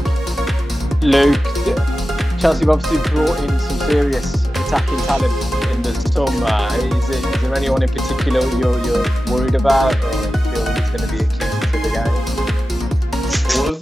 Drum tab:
CC |----------------|----------------|----------------|x---------------|
HH |xxoxxxoxxxoxxxox|xxoxxxoxxxoxxxox|xxoxxxoxxxoxxxox|xxoxxxoxxxoxxxox|
TB |x-xxx-xxx-xxx-xx|x-xxx-xxx-xxx-xx|x-xxx-xxx-xxx-xx|x-xxx-xxx-xxx-xx|
CP |----x-------x---|----x-------x---|----x-----x-x---|----x-------x---|
SD |----------------|----------------|--------------oo|----------------|
BD |o---o---o---o---|o---o---o---o---|o---o---o---o---|o---o---o---o---|

CC |----------------|----------------|----------------|----------------|
HH |xxoxxxoxxxoxxxox|xxoxxxoxxxoxxxox|xxoxxxoxxxoxxxox|xxoxxxoxxxoxxxox|
TB |x-xxx-xxx-xxx-xx|x-xxx-xxx-xxx-xx|x-xxx-xxx-xxx-xx|x-xxx-xxx-xxx-xx|
CP |----x-------x---|----x-------x---|----x-----x-x---|----x-------x---|
SD |----------------|----------------|----------------|----------------|
BD |o---o---o---o---|o---o---o---o---|o---o---o---o---|o---o---o---o---|